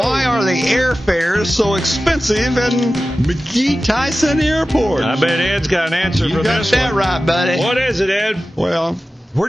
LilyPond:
<<
  \new Staff \with { instrumentName = "Clean electric guitar" } { \clef bass \time 4/4 \key c \major \tempo 4 = 103 c8 c'8. c8 r8 f16 r16 e8 c16 c8 | c8 c'8. c8 r8 f16 r16 e8 c16 c8 | c8 c'8. c8 r8 f16 r16 e16 e16 g16 c8 | c8 c'8. c8 r8 f16 r16 e16 e16 g16 c8 | }
  \new Staff \with { instrumentName = "Fretless electric bass" } { \clef bass \time 4/4 \key c \major c,8 c8. c,8 r8 f,16 r16 e,8 c,16 c,8 | c,8 c8. c,8 r8 f,16 r16 e,8 c,16 c,8 | c,8 c8. c,8 r8 f,16 r16 e,16 e,16 g,16 c,8 | c,8 c8. c,8 r8 f,16 r16 e,16 e,16 g,16 c,8 | }
  \new DrumStaff \with { instrumentName = "Drums" } \drummode { \time 4/4 <hho bd>4 <hho sn>8 bd8 hho8 bd8 <hho sn>8 bd8 | <hho bd>4 <hho sn>8 bd8 hho8 bd8 <hho sn>8 bd8 | <hho bd>4 <hho sn>8 bd8 hho8 bd8 <hho sn>8 bd8 | <hho bd>4 <hho sn>8 <bd sn>8 <hho sn>16 sn8 toml16 <hho sn>8 tomfh16 sn16 | }
>>